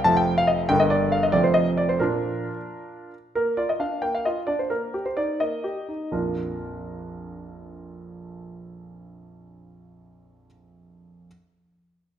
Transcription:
grand piano
0.04 F1 F2 F3 A3 C4 A5
0.17 G5
0.38 F5
0.47 D#5
0.69 G1 G2 D3 G3 A#3 G5
0.80 D#5
0.90 D5
1.12 F5
1.23 D#5
1.32 F1 F2 F3 A3 C4 D5
1.44 C5
1.54 D#5
1.77 D5
1.89 C5
2.00 A#2 A#3 D4 F4 A#4
3.35 A#3 A#4
3.57 F4 D5
3.69 D#5
3.80 D4 F5
4.02 A#3 G5
4.15 F5
4.25 F4 D#5
4.47 D4 D5
4.59 C5
4.70 A#3 A#4
4.94 G4
5.06 C5
5.17 D#4 D5
5.40 A#3 D#5
5.64 G4
5.88 D#4
6.11 A#1 F2 F3 A#3 D4 F4 A#4

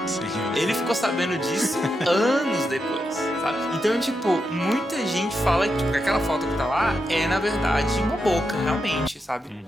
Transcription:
pipe organ
Already playing: F#3 C#4 C#5
0.14 E4
0.32 G#3 B4
0.50 A4
0.67 B3 G#4
0.85 C#5
1.02 C4 G#4 C5
1.20 F#4
1.37 C#4 E4 A4
1.55 D#4
1.71 C4 E4 G#4
1.90 F#4
2.07 G#3 E4 C5
2.25 D#4
2.43 C#4 E4 C#5
2.79 D#4 E4 B4
2.96 D#4
3.14 C#4 E4 A4
3.33 B4
3.50 B3 C#5
3.69 D#5
3.86 C#4 E5
4.04 B3
4.22 C#4 D#4 B4
4.40 D#4
4.59 C#4 E4 C#5
4.95 B3 F#4
5.13 G#4
5.31 A1 A2 C#4 A4 E5
5.67 B1 B2 D#5
6.03 A1 A2 E4 C#5
6.21 B4
6.39 G#1 G#2 A4
6.58 D#5
6.75 F#1 F#2 D#4 F#4 C#5
7.10 G#1 G#2 F#4 B4
7.29 G#4
7.46 A1 A2 C#4 A4
7.82 B3 C#5
8.00 A3
8.17 G#1 G#2 G#3 F#4 D#5
8.34 C#5
8.52 C2 C3 A4 C5
8.70 D#5
8.88 C2 C3 D#3 G#4

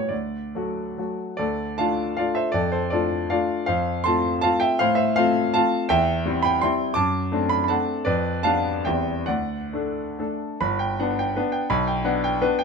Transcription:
grand piano
Already playing: A2 G3 B3 F#4
0.00 C#5
0.09 D2 D5
0.55 F#3 A3 F#4
0.98 F#3 A3 F#4
1.37 D2 A4 D5
1.78 A3 D4 F4 F5 A5
2.17 A3 D4 F4 D5 F5
2.35 C5 E5
2.52 F2 A4 D5
2.72 A4 C5
2.90 A3 D4 F4 A4 D5
3.30 A3 D4 F4 D5 F5
3.66 F2 C5 F5
4.04 A3 C4 F4 A5 C6
4.41 A3 C4 F4 F5 A5
4.60 E5 G5
4.79 A2 C5 F5
4.95 C5 E5
5.16 A3 C4 F4 C5 F5
5.54 A3 C4 F4 F5 A5
5.89 E2 E5 G5
6.25 G3 C4 E4
6.42 G5 B5
6.62 G3 C4 E4 G5 C6
6.94 F#2 A5 D6
7.32 A3 C4 D4
7.49 B5
7.64 B5
7.68 A3 C4 D4 F#5 A5
8.05 F2 B4 D5
8.43 G3 B3 D4 F5 A5
8.85 E2 G3 C4 E4 E5 G5
9.26 D2 D5 F#5
9.73 A3 D4 A4
10.19 A3 D4 A4
10.61 G1 B5
10.79 G5
11.00 B3 D4 F#5
11.19 G5
11.36 B3 D4 B4
11.52 G5
11.70 B1 B5
11.87 G5
12.04 B3 D4 F#5
12.24 G5
12.41 B3 D4 B4
12.59 G5

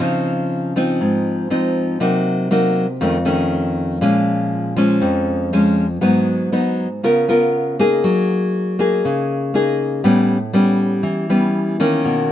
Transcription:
nylon-string guitar
0.00 C#3 F3 C4 D#4
0.76 F3 C4 D#4
1.01 G#2
1.50 F3 C4 D#4
2.00 C3 F#3 A#3 D#4
2.51 F#3 A#3 D#4
3.01 F2 D#3 A3 C#4
3.25 D#3 A3 C#4
4.01 A#2 F3 G#3 C#4
4.76 F3 G#3 C#4
5.02 F2
5.53 F3 G#3 C#4
6.01 G#2 F#3 B3 D#4
6.52 F#3 B3 D#4
7.03 C#3 B3 F4 A#4
7.29 B3 F4 A#4
7.79 A#3 D#4 G#4
8.04 F#3
8.79 A#3 D#4 G#4
9.05 C#3
9.54 A#3 D#4 G#4
10.04 A2 G3 B3 C#4
10.53 G3 B3 C#4
11.03 E3
11.29 G3 B3 C#4
11.80 D#3 A#3 C#4
12.05 B2

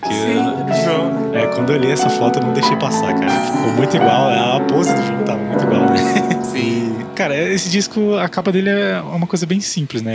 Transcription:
grand piano
0.03 F#2 G#5
0.28 C#4
0.37 F#5
0.51 C#3
0.71 A3 E5
0.95 C#4
1.16 A3
1.36 F#2 D5
1.59 B3
1.81 F#3
1.99 A3 F#5
2.23 B3
2.44 A3
2.63 A1 B5
2.86 A3
2.94 A5
3.08 C#4 F#4
3.27 B1 G5
3.53 D3
3.77 D4 G4
3.96 C#2
4.01 F#5
4.31 F#3
4.59 C#4 A4
4.86 C#2 F5
5.20 G#3
5.50 F#1 D4
5.54 C#2 B4
5.62 F#3
5.67 A#3
5.73 C#4
5.79 F#4 F#5

